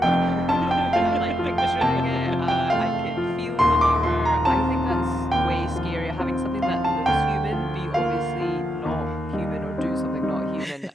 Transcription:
<<
  \new Staff \with { instrumentName = "Grand piano" } { \time 4/4 \key f \mixolydian \tempo 4 = 68 g''8 a''16 g''16 f''8. g''16 a''8. g''16 f''4 | c'''16 d'''16 c'''16 bes''16 a''4 g''4. f''16 a''16 | g''4 f''2 r4 | }
  \new Staff \with { instrumentName = "Grand piano" } { \time 4/4 \key f \mixolydian <f,, f,>8 <f f'>8 <a f'>8 <f f'>8 c8 <f f'>8 <a f'>8 <f f'>8 | <ees,, ees,>8 <f f'>8 <c' f'>8 <f f'>8 ees,8 <f f'>8 <c' f'>8 <f f'>8 | d,8 <f f'>8 <bes f'>8 <f f'>8 ees,8 <g ees'>8 <c' ees'>8 <g ees'>8 | }
>>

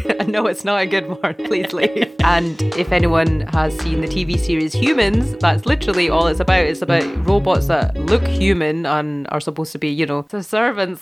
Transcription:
<<
  \new Staff \with { instrumentName = "Synth keys" } { \time 4/4 \key gis \minor \tempo 4 = 112 << { r1 | r1 | r2 r8 dis''8 b''4 | r1 | } \\ { <dis' gis' cis''>8. r8. <dis' gis' cis''>8 r8 <dis' gis' cis''>8 r16 <dis' gis' cis''>8 r16 | <dis' fis' gis' b'>8 r16 <dis' fis' gis' ais'>8 r16 <dis' fis' gis' b'>8. r8 <dis' fis' gis' b'>16 r16 <dis' fis' gis' b'>8 r16 | <dis' fis' gis' b'>8 r16 <dis' fis' gis' b'>8 r16 <dis' fis' gis' b'>8. r8 <dis' fis' gis' b'>16 r16 <dis' fis' gis' b'>8 r16 | <cis' fis' gis' b'>8 r16 <cis' fis' gis' b'>8 r16 <cis' fis' gis' cis''>8. r8 <cis' fis' gis' cis''>16 r16 <cis' fis' gis' cis''>8 r16 | } >> }
  \new Staff \with { instrumentName = "Sub bass" } { \clef bass \time 4/4 \key gis \minor r1 | gis,,8 r16 gis,16 r16 gis,,16 gis,8 gis,8 r16 gis,,16 b,,8 fis,,8 | gis,,8 r16 gis,16 r16 gis,,16 gis,8 gis,8 r16 gis,,16 r16 gis,,16 ais,,16 b,,16 | cis,8 r16 cis16 r16 cis,16 cis8 cis8 r16 cis,16 dis,8 cis,8 | }
  \new DrumStaff \with { instrumentName = "Drums" } \drummode { \time 4/4 r4 r4 r4 r4 | <cymc hh bd>8 hh8 <hc hh>8 <hh bd>8 <hh bd>8 <hh bd>8 <hc hh>8 hh8 | <hh bd>8 hh8 <hc hh>8 <hh bd>8 hh8 <hh bd>8 <hc hh>8 hh8 | <hh bd>8 hh8 <hc hh>8 <hh bd>8 <hh bd>8 <hh bd>8 <hc hh>8 hh8 | }
>>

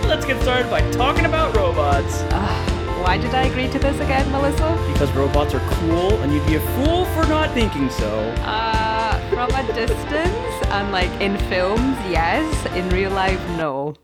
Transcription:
<<
  \new Staff \with { instrumentName = "Clean electric guitar" } { \time 4/4 \key f \major \tempo 4 = 158 <f' bes'>8 <bes' d''>4 <d' f'>4 <e' g'>8 <f' a'>8 <g' bes'>8 | <f' a'>8 <a' c''>4 <d' f'>4 <e' g'>8 <f' a'>8 <a' c''>8 | <ees' g'>8 <g' bes'>4 <c' ees'>4 <d' f'>8 <ees' g'>8 <g' bes'>8 | <f' a'>8 <a' c''>4 <d' f'>4 <e' g'>8 <f' a'>8 <a' c''>8 |
<f' a'>8 <a' c''>4 <d' f'>4 <e' g'>8 <f' a'>8 <d' f'>8 | <f' a'>8 <a' c''>4 <d' f'>4 <e' g'>8 <f' a'>8 <a' c''>8 | <f' a'>8 <a' c''>4 <d' f'>4 <e' g'>8 <f' a'>8 <a' c''>8 | <d' g'>8 <g' bes'>4 <d' f'>4 <e' g'>8 <f' a'>8 <g' bes'>8 |
<f' a'>8 <a' c''>4 <d' f'>4 <e' g'>8 <d' f'>8 <f' a'>8 | }
  \new Staff \with { instrumentName = "Synth keys" } { \time 4/4 \key f \major << { r1 | r1 | r2. bes''4 | r1 |
r1 | r1 | r1 | r1 |
r1 | } \\ { <d' f' bes'>8 <d' f' bes'>8 <d' f' bes'>8 <d' f' bes'>8 <d' f' bes'>8 <d' f' bes'>8 <d' f' bes'>8 <d' f' bes'>8 | <e' f' a'>8 <e' f' a'>8 <e' f' a'>8 <e' f' a'>8 <e' f' a'>8 <e' f' a'>8 <e' f' g'>8 <e' f' a'>8 | <ees' g' bes'>8 <ees' g' bes'>8 <ees' g' c''>8 <ees' g' bes'>8 <ees' g' bes'>8 <ees' g' bes'>8 <ees' g' a'>8 <ees' g' bes'>8 | <e' f' a'>8 <e' f' a'>8 <e' f' a'>8 <e' f' a'>8 <e' f' a'>8 <e' f' a'>8 <e' f' a'>8 <e' f' a'>8 |
<e' f' a'>8 <e' f' a'>8 <e' f' a'>8 <e' f' a'>8 <e' f' a'>8 <e' f' a'>8 <e' f' a'>8 <e' f' g'>8 | r1 | r1 | r1 |
r1 | } >> }
  \new Staff \with { instrumentName = "Overdriven electric guitar" } { \time 4/4 \key f \major <bes, f bes d' f'>8 <bes d' f'>8 <f bes d' f'>8 <bes d' f'>8 <bes, f bes d' f'>8 <bes d' f'>8 <f bes d' f'>8 <bes d' f'>8 | <f, c e a c' a'>8 <e a c' a'>8 <e a c' a'>8 <e a c' a'>8 <f, c e a c' a'>8 <e a c' a'>8 <e a c' a'>8 <e a c' a'>8 | <ees bes ees' g'>8 <bes ees' g'>8 <ees bes ees' g'>8 <bes ees' g'>8 <ees bes ees' g'>8 <bes ees' g'>8 <ees bes ees' g'>8 <bes ees' g'>8 | <f, c e a c' a'>8 <e a c' a'>8 <e a c' a'>8 <e a c' a'>8 <f, c e a c' a'>8 <e a c' a'>8 <e a c' a'>8 <e a c' a'>8 |
<f, c e a c' a'>8 <e a c' a'>8 <e a c' a'>8 <e a c' a'>8 <f, c e a c' a'>8 <e a c' a'>8 <e a c' a'>8 <e a c' a'>8 | <f, c e a c' a'>8 <e a c' a'>8 <f, c e a c' a'>8 <e a c' a'>8 <e a c' a'>8 <e a c' a'>8 <f, c e a c' a'>8 <e a c' a'>8 | <f, c e a c' a'>8 <e a c' a'>8 <f, c e a c' a'>8 <e a c' a'>8 <e a c' a'>8 <e a c' a'>8 <f, c e a c' a'>8 <e a c' a'>8 | <g, d f bes d' g'>8 <f bes d' g'>8 <g, d f bes d' g'>8 <f bes d' g'>8 <f bes d' g'>8 <f bes d' g'>8 <g, d f bes d' g'>8 <f bes d' g'>8 |
<d f a c' f'>8 <a c' f'>8 <d f a c' f'>8 <a c' f'>8 <f a c' f'>8 <a c' f'>8 <d f a c' f'>8 <a c' f'>8 | }
  \new Staff \with { instrumentName = "Fingered electric bass" } { \clef bass \time 4/4 \key f \major bes,,2 a,,8 bes,,8 a,,8 bes,,8 | f,,2 e,,8 f,,8 e,,8 g,,8 | ees,2 d,8 ees,8 d,8 ees,8 | f,,2 e,,8 f,,8 e,,8 g,,8 |
f,,2 e,,8 f,,8 e,,8 g,,8 | r1 | r1 | r1 |
r1 | }
  \new DrumStaff \with { instrumentName = "Drums" } \drummode { \time 4/4 <hh bd>8 hho8 <hh bd sn>8 hho8 <hh bd>8 hho8 <hh bd sn>8 hho8 | <hh bd>8 hho8 <hh bd sn>8 hho8 <hh bd>8 hho8 <hh bd sn>8 hho8 | <hh bd>8 hho8 <hh bd sn>8 hho8 <hh bd>8 hho8 <hh bd sn>8 hho8 | <hh bd>8 hho8 <hh bd sn>8 hho8 <hh bd>8 hho8 <hh bd sn>8 hho8 |
<hh bd>8 hho8 <hh bd sn>8 hho8 <hh bd>8 hho8 <hh bd sn>8 hho8 | <hh bd>4 <hh bd sn>4 <hh bd>4 <hh bd sn>4 | <hh bd>4 <hh bd sn>4 <hh bd>4 <hh bd sn>4 | <hh bd>4 <hh bd sn>4 <hh bd>4 <hh bd sn>4 |
<hh bd>8 hho8 <hh bd sn>8 hho8 <hh bd>8 hho8 <hh bd sn>8 hho8 | }
>>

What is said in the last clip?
Let's get started by talking about robots. Ah. Why did I agree to this again, Melissa? because robots are cool, and you'd be a fool for not thinking so. Uh, from a distance and like in films, yes. In real life, no.